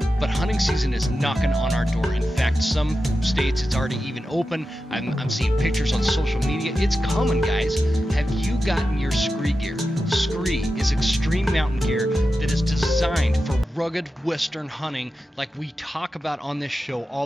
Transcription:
0.00 1.11 A1 medium
0.00 5.37 D3 medium
0.00 5.37 B3 medium
0.00 0.66 G4 medium
0.00 5.37 F#5 medium
0.00 kick loud
0.00 shaker soft
0.18 0.50 A3 medium
0.35 cajon bass medium
0.35 closed hi-hat medium
0.35 mid tom medium
0.35 shaker medium
0.52 0.67 F#3 medium
0.52 shaker soft
0.67 1.35 F#4 medium
0.67 1.00 F#4 loud
0.67 kick loud
0.67 cross-stick medium
0.67 shaker soft
1.02 1.19 A3 medium
1.02 closed hi-hat medium
1.02 mid tom medium
1.02 shaker medium
1.20 cajon slap soft
1.20 mid tom medium
1.20 shaker soft
1.35 2.29 A1 medium
1.35 1.68 F#3 medium
1.35 1.83 E4 medium
1.35 kick loud
1.35 shaker soft
1.54 shaker soft
1.69 1.86 E3 medium
1.69 closed hi-hat medium
1.69 shaker medium
1.86 2.36 D4 medium
1.86 cajon slap medium
1.86 shaker soft
2.03 2.19 F#4 medium
2.03 kick medium
2.03 cross-stick medium
2.03 shaker soft
2.21 2.30 A4 loud
2.21 shaker soft
2.36 2.61 D2 medium
2.36 2.46 E4 medium
2.36 cajon bass medium
2.36 closed hi-hat medium
2.36 shaker medium
2.55 2.70 A3 medium
2.55 shaker soft
2.71 3.81 A1 medium
2.71 3.68 D4 medium
2.71 kick loud
2.71 shaker soft
2.89 3.21 A3 medium
2.89 shaker soft
3.05 cajon bass medium
3.05 cajon slap medium
3.05 closed hi-hat medium
3.05 mid tom medium
3.05 shaker medium
3.23 3.37 F#3 medium
3.23 shaker soft
3.38 3.71 F#4 loud
3.38 kick loud
3.38 cross-stick medium
3.38 shaker soft
3.56 shaker soft
3.72 3.89 A3 medium
3.72 cajon bass medium
3.72 closed hi-hat medium
3.72 mid tom medium
3.72 shaker medium
3.90 cajon slap soft
3.90 mid tom medium
3.90 shaker soft
4.91 high tom soft
5.07 mid tom medium
5.24 mid tom medium
5.41 6.51 A1 loud
5.41 13.63 C3 medium
5.41 13.63 G3 medium
5.41 13.63 A3 medium
5.41 10.76 E4 medium
5.41 5.91 A4 loud
5.41 kick loud
5.41 shaker soft
5.58 5.90 A3 medium
5.58 mid tom medium
5.58 shaker soft
5.74 closed hi-hat loud
5.74 shaker medium
5.92 6.06 G3 medium
5.92 5.98 G4 loud
5.92 shaker soft
5.99 6.05 A4 medium
6.05 6.43 G4 loud
6.05 6.40 G4 loud
6.05 kick loud
6.05 cross-stick loud
6.05 shaker soft
6.42 6.58 A3 medium
6.42 6.76 F#4 medium
6.42 closed hi-hat medium
6.42 mid tom medium
6.42 shaker medium
6.60 shaker soft
6.75 7.69 A1 medium
6.75 7.08 G3 loud
6.75 7.09 G4 loud
6.75 kick loud
6.75 shaker soft
6.94 shaker soft
7.09 7.26 E3 loud
7.09 8.09 A4 loud
7.09 closed hi-hat medium
7.09 shaker medium
7.27 shaker soft
7.43 7.59 G4 loud
7.43 kick loud
7.43 cross-stick loud
7.43 shaker soft
7.61 7.70 A4 loud
7.61 shaker soft
7.76 8.00 D2 medium
7.76 closed hi-hat loud
7.76 shaker medium
7.94 8.09 A3 loud
7.94 shaker soft
8.10 9.20 A1 medium
8.10 8.76 G4 medium
8.10 kick loud
8.10 shaker soft
8.27 8.60 A3 loud
8.27 mid tom medium
8.27 shaker soft
8.43 closed hi-hat medium
8.43 shaker medium
8.61 8.76 G3 medium
8.61 shaker soft
8.77 9.10 G3 loud
8.77 9.11 F#4 medium
8.77 kick loud
8.77 cross-stick loud
8.77 shaker soft
9.11 9.28 A3 medium
9.11 9.75 E4 medium
9.11 closed hi-hat loud
9.11 mid tom medium
9.11 shaker medium
9.29 shaker soft
9.45 9.77 G3 loud
9.45 kick loud
9.45 shaker soft
9.63 shaker soft
9.79 9.96 E3 medium
9.79 cross-stick soft
9.79 closed hi-hat loud
9.79 shaker medium
9.96 mid tom medium
9.96 shaker soft
10.12 10.28 G4 loud
10.12 kick loud
10.12 cross-stick loud
10.12 shaker soft
10.29 10.39 A4 loud
10.29 shaker soft
10.46 10.70 E1 loud
10.46 closed hi-hat medium
10.46 shaker medium
10.63 10.79 A3 loud
10.63 shaker soft
10.79 11.90 A1 medium
10.79 13.63 D4 medium
10.79 11.44 G4 loud
10.79 kick loud
10.79 shaker soft
10.97 11.29 A3 loud
10.97 mid tom medium
10.97 shaker soft
11.13 closed hi-hat medium
11.13 shaker medium
11.31 11.46 G3 medium
11.31 shaker soft
11.47 11.79 G4 loud
11.47 kick loud
11.47 cross-stick loud
11.47 shaker soft
11.81 11.98 A3 medium
11.81 12.12 A4 medium
11.81 closed hi-hat medium
11.81 mid tom medium
11.81 shaker medium
11.99 shaker soft
12.15 13.08 A1 medium
12.15 12.47 G3 loud
12.15 12.83 B4 loud
12.15 kick loud
12.15 shaker soft
12.33 shaker soft
12.49 12.65 E3 loud
12.49 closed hi-hat medium
12.49 shaker medium
12.67 shaker soft
12.82 12.98 G4 medium
12.82 13.51 C5 loud
12.82 kick loud
12.82 cross-stick medium
12.82 shaker soft
13.00 13.09 A4 loud
13.00 shaker soft
13.16 13.40 D2 medium
13.16 closed hi-hat medium
13.16 shaker medium
13.33 13.49 A3 loud
13.33 shaker soft
13.50 13.63 A1 medium
13.50 13.63 B4 loud
13.50 kick loud
13.50 shaker soft

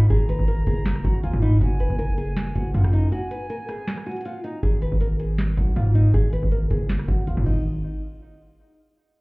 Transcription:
0.10 0.38 G#1 loud
0.10 0.25 G#4 loud
0.10 1.19 A#5 loud
0.10 kick loud
0.10 closed hi-hat medium
0.29 0.44 B4 medium
0.29 closed hi-hat medium
0.39 0.66 G#1 loud
0.39 kick loud
0.48 0.62 A#4 medium
0.48 closed hi-hat medium
0.67 1.03 F#1 loud
0.67 0.81 G#4 medium
0.67 kick loud
0.67 closed hi-hat medium
0.86 snare loud
0.86 clap medium
0.86 closed hi-hat medium
0.96 cross-stick medium
1.04 1.25 G#1 loud
1.04 1.19 F#4 medium
1.04 kick loud
1.04 closed hi-hat medium
1.23 1.33 D#2 loud
1.23 1.38 F4 medium
1.23 1.41 G#5 medium
1.23 closed hi-hat medium
1.33 1.60 G#2 loud
1.33 kick loud
1.42 1.57 D#4 medium
1.42 1.60 B5 medium
1.42 closed hi-hat medium
1.61 1.89 F#1 loud
1.61 1.76 F#4 loud
1.61 2.71 G#5 loud
1.61 kick loud
1.61 closed hi-hat medium
1.80 1.95 B4 medium
1.80 closed hi-hat medium
1.90 2.53 F#1 loud
1.90 kick loud
1.99 2.13 A#4 medium
1.99 closed hi-hat medium
2.18 2.32 G#4 medium
2.18 closed hi-hat medium
2.37 snare loud
2.37 clap medium
2.37 closed hi-hat medium
2.55 2.74 F#1 loud
2.55 2.70 F#4 medium
2.55 kick medium
2.55 closed hi-hat medium
2.74 3.11 F#2 loud
2.74 2.89 F4 medium
2.74 2.92 F#5 medium
2.74 kick medium
2.74 closed hi-hat medium
2.84 cross-stick loud
2.93 3.08 D#4 medium
2.93 3.11 A#5 medium
2.93 closed hi-hat medium
3.12 3.27 F#4 loud
3.12 4.21 G#5 loud
3.12 closed hi-hat medium
3.31 3.45 B4 medium
3.31 closed hi-hat medium
3.50 3.64 A#4 medium
3.50 closed hi-hat medium
3.69 3.83 G#4 medium
3.69 cross-stick medium
3.69 closed hi-hat medium
3.88 snare loud
3.88 clap medium
3.88 closed hi-hat medium
3.97 cross-stick medium
4.06 4.21 F#4 medium
4.06 closed hi-hat soft
4.11 closed hi-hat medium
4.16 closed hi-hat medium
4.21 closed hi-hat medium
4.25 4.40 F4 loud
4.25 4.43 F#5 medium
4.25 closed hi-hat medium
4.44 4.59 D#4 medium
4.44 4.62 A#5 medium
4.44 closed hi-hat medium
4.63 4.91 G#1 loud
4.63 4.78 G#4 loud
4.63 kick loud
4.63 closed hi-hat medium
4.82 4.96 B4 medium
4.82 closed hi-hat medium
4.92 5.55 G#1 loud
4.92 kick loud
5.01 5.15 A#4 medium
5.01 closed hi-hat medium
5.19 5.34 G#4 medium
5.19 closed hi-hat medium
5.38 snare loud
5.38 clap medium
5.38 closed hi-hat medium
5.57 5.75 B1 loud
5.57 5.72 F#4 medium
5.57 kick medium
5.57 closed hi-hat medium
5.76 6.12 G#2 loud
5.76 5.91 F4 medium
5.76 kick medium
5.76 closed hi-hat medium
5.95 6.10 D#4 medium
5.95 closed hi-hat medium
6.14 6.42 G#1 loud
6.14 6.29 G#4 loud
6.14 kick loud
6.14 closed hi-hat medium
6.33 6.47 B4 medium
6.33 closed hi-hat medium
6.43 6.69 G#1 loud
6.43 kick loud
6.52 6.66 A#4 medium
6.52 closed hi-hat medium
6.70 7.07 F#1 loud
6.70 6.85 G#4 medium
6.70 kick loud
6.70 closed hi-hat medium
6.89 snare loud
6.89 clap medium
6.89 closed hi-hat medium
6.99 cross-stick medium
7.08 7.29 G#1 loud
7.08 7.23 F#4 medium
7.08 kick loud
7.08 closed hi-hat medium
7.27 7.37 D#2 loud
7.27 7.42 F4 medium
7.27 closed hi-hat medium
7.37 7.45 G#2 loud
7.37 kick loud
7.46 7.81 G#1 loud
7.46 7.64 D#4 medium
7.46 kick loud
7.46 crash medium

